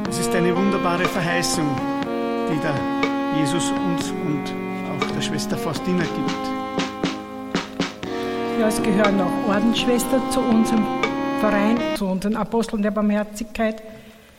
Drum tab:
CC |----------------|----------------|x---------------|
SD |----r-------r---|----r---oo-oo-oo|----r-------r---|
FT |o-----oo---o---o|o-----oo--------|o--o--oo---o---o|
BD |o-------o-------|o-------o-------|o---------o-----|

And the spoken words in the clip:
Es ist eine wunderbare Verheißung, die da Jesus uns und auch der Schwester Faustina gibt. Ja, es gehören auch Ordensschwestern zu unserem Verein, zu unseren Aposteln der Barmherzigkeit,